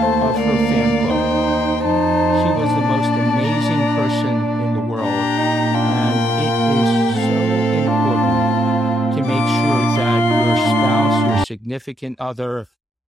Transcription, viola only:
Already playing: A3
0.37 A#3
1.10 D#4
1.84 D#4
2.63 D4
3.44 D4
5.01 D4
5.37 D#4
5.74 D4
6.11 A#3
7.18 C4
7.87 D4
8.23 C4
8.58 C4
9.27 D4
9.97 F4
10.30 D#4
10.64 D4
11.32 D4

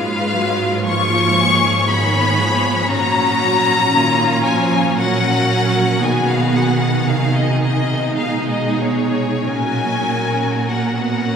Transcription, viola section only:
Already playing: G#3
0.30 F#3
0.85 F3 A#3
1.88 D#3 B3
2.38 F3
2.91 F#3 C#4
3.92 D#3
4.44 F3
4.97 F#3 C#4
5.49 F#3
6.00 D#3 B3
7.07 D#4
8.16 G#3
9.44 F#3 C#4
10.68 A#3
10.98 B3
11.27 C#4

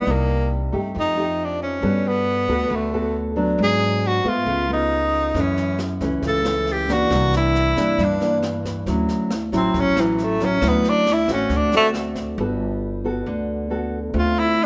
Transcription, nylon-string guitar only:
Already playing: G3 A#3 D#4
0.07 C3
0.72 A3 D#4 G4
0.95 F3
1.17 A3 D#4 G4
1.82 G3 B3 F#4 A4
2.48 B3 F#4 A4
2.70 D3
2.93 B3 F#4 A4
3.36 F#3 B3 D4
3.58 G#2
4.24 A3 B3 F4
4.46 C#3
4.69 A3 B3 F4
5.35 F#2 E3 A3 C#4
6.01 E3 A3 C#4
6.23 C#3
6.45 E3 A3 C#4
6.89 E3 A#3 D4
7.11 C3
7.76 E3 A#3 D4
7.98 G2
8.21 E3 A#3 D4
8.87 D3 F#3 C#4 E4
9.53 F#3 C#4 E4
9.74 A2
9.97 F#3 C#4 E4
10.41 F#3 C#4 E4
10.62 D3 F#3 C#4 E4
11.29 A3 C4 F#4
11.51 D3
11.73 A3 C4 F#4
12.40 G3 B3 F#4 A4
13.04 B3 F#4 A4
13.26 D3
13.70 B3 F#4 A4
14.14 D3 A3 C4 F4

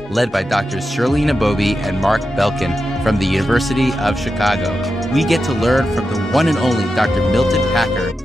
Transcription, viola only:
0.81 C#4
1.76 C#4
2.72 C#4
3.70 C#4
4.18 A#3
4.65 A#3
5.58 A#3
6.54 A#3
7.53 A#3

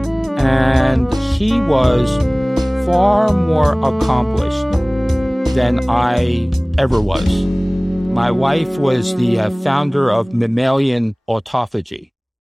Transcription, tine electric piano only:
Already playing: F#3 G#3 C#4 E4 G#4
1.81 C3 G3 B4
1.86 E4 A4
4.70 G3 C4 B4
4.75 E4 F#4
7.20 F#3 A3
7.26 C#4 E4
7.32 G#4

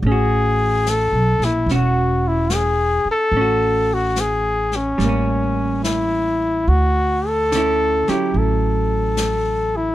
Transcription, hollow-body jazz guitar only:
0.07 C#4
0.12 F#4
1.71 C#4 F#4
3.37 C#4
3.41 F#4
4.98 G3
5.04 A#3
5.09 C#4
7.52 D3 C#4
7.57 E4
8.08 F#3 C#4 E4

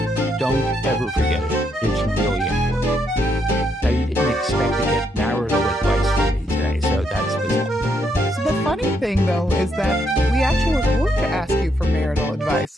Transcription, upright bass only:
Already playing: A1
0.49 A1
1.16 D2
1.83 G1
2.49 E1
3.16 A1
3.83 D2
4.49 G1
5.16 D2
5.82 G1
6.48 D2
7.14 G2
7.48 A2
7.81 A#2
8.14 G2
8.48 A2
8.68 muted upright bass stroke
8.81 F#2
9.02 muted upright bass stroke
9.14 G2
9.48 D#2
9.83 D2
10.16 C2
10.49 F1
10.82 G1
11.17 A1
11.48 C2
11.82 D2
12.17 A2
12.49 G2

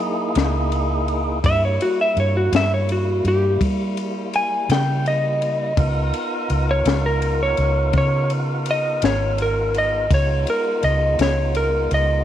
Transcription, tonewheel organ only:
Already playing: A#3 D#4 E4 G#4
1.44 G3 A#3 E4
5.78 B3 D#4 F4 A#4
10.10 G#3 B3 D#4 F4

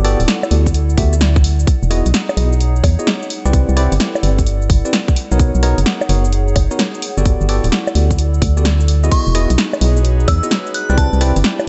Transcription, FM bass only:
Already playing: G1
0.20 D1
0.51 D2
0.98 D2
1.83 E1
2.06 B1
2.37 B1
2.84 E2
3.46 C2
3.69 C2
3.92 G1
4.23 G1
4.70 G1
5.32 B1
5.55 B1
5.78 F#1
6.09 F#1
6.56 F#1
7.18 G1
7.41 G1
7.64 D1
7.95 D2
8.42 D2
9.27 E1
9.50 B1
9.81 B1
10.28 E2
10.90 C2
11.13 C2
11.36 G1

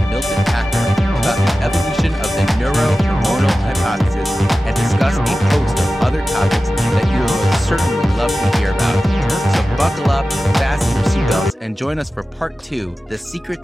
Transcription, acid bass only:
0.36 G2
0.72 A#2
0.87 G2
0.98 G3
1.12 A2
1.23 G3
1.37 G2
1.62 C3
1.73 F2
1.99 G2
2.38 G2
2.74 A#2
2.88 G2
2.99 G3
3.14 A2
3.25 G3
3.39 G2
3.64 C3
3.75 F2
4.00 G2
4.40 G2
4.76 A#2
4.90 G2
5.01 G3
5.15 A2
5.26 G3
5.40 G2
5.66 C3
5.77 F2
6.02 G2
6.41 G2
6.78 A#2
6.92 G2
7.03 G3
7.17 A2
7.28 G3
7.42 G2
7.67 C3
7.78 F2
8.04 G2
8.43 G2
8.79 A#2
8.93 G2
9.04 G3
9.19 A2
9.30 G3
9.44 G2
9.69 C3
9.80 F2
10.05 G2
10.45 G2
10.81 A#2
10.95 G2
11.06 G3
11.20 A2
11.31 G3
11.46 G2

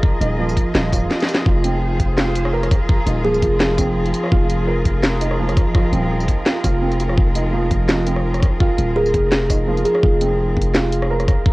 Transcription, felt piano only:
Already playing: F3 D#4 F4 A#4
0.21 D#4
0.39 F3
0.75 F4
0.92 F4
1.46 F4
1.64 C4
2.17 F4
2.53 A#4
3.07 D#4
3.25 F3
3.60 F4
3.78 C4
4.32 F4
4.67 A#4
5.21 D#4
5.39 F3
5.75 F4
5.93 C4
6.46 F4
6.64 F4
6.82 C4
6.99 F4
7.35 D#4
7.53 F3
7.89 F4
8.07 C4
8.60 F4
8.96 A#4
9.50 D#4
9.67 F3
10.03 F4
10.21 C4
10.75 F4
11.11 A#4

